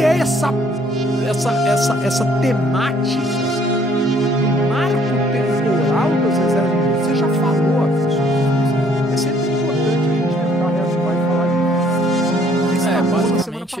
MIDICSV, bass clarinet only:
0, 0, Header, 1, 2, 480
1, 0, Start_track
1, 0, Key_signature, -4, "minor"
1, 0, Tempo, 1034483
1, 911, Time_signature, 4, 2, 24, 8
1, 6230, End_track
2, 0, Start_track
2, 0, Title_t, "Bass clarinet"
2, 0, Program_c, 0, 71
2, 0, Note_on_c, 0, 48, 78
2, 424, Note_off_c, 0, 48, 0
2, 427, Note_on_c, 0, 48, 74
2, 672, Note_on_c, 0, 49, 66
2, 679, Note_off_c, 0, 48, 0
2, 911, Note_on_c, 0, 48, 88
2, 917, Note_off_c, 0, 49, 0
2, 1746, Note_off_c, 0, 48, 0
2, 1869, Note_on_c, 0, 49, 84
2, 2350, Note_on_c, 0, 48, 71
2, 2357, Note_off_c, 0, 49, 0
2, 2590, Note_on_c, 0, 51, 74
2, 2597, Note_off_c, 0, 48, 0
2, 2831, Note_on_c, 0, 53, 91
2, 2838, Note_off_c, 0, 51, 0
2, 3311, Note_on_c, 0, 51, 88
2, 3318, Note_off_c, 0, 53, 0
2, 3789, Note_off_c, 0, 51, 0
2, 3791, Note_on_c, 0, 49, 85
2, 4031, Note_on_c, 0, 48, 82
2, 4038, Note_off_c, 0, 49, 0
2, 4386, Note_off_c, 0, 48, 0
2, 4507, Note_on_c, 0, 51, 84
2, 4743, Note_on_c, 0, 53, 106
2, 4750, Note_off_c, 0, 51, 0
2, 5710, Note_on_c, 0, 54, 94
2, 5717, Note_off_c, 0, 53, 0
2, 6187, Note_on_c, 0, 53, 92
2, 6194, Note_off_c, 0, 54, 0
2, 6230, Note_off_c, 0, 53, 0
2, 6230, End_track
0, 0, End_of_file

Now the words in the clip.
é essa, essa, essa, essa temática do marco temporal das reservas indígenas? Você já falou aqui sobre isso, mas é sempre importante a gente tentar reavivar e falar disso. Porque escapou na semana